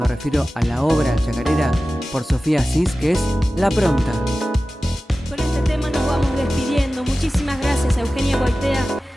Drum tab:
HH |xxoxxxoxxxoxxxox|xxoxxxoxxxoxxxox|xxoxxxoxxxoxxxox|xxoxxxoxxxoxxxox|
SD |----o-------o---|----o-------o---|----o-------o---|----o-------o---|
BD |o---o---o---o---|o---o---o---o---|o---o---o---o---|o---o---o---o---|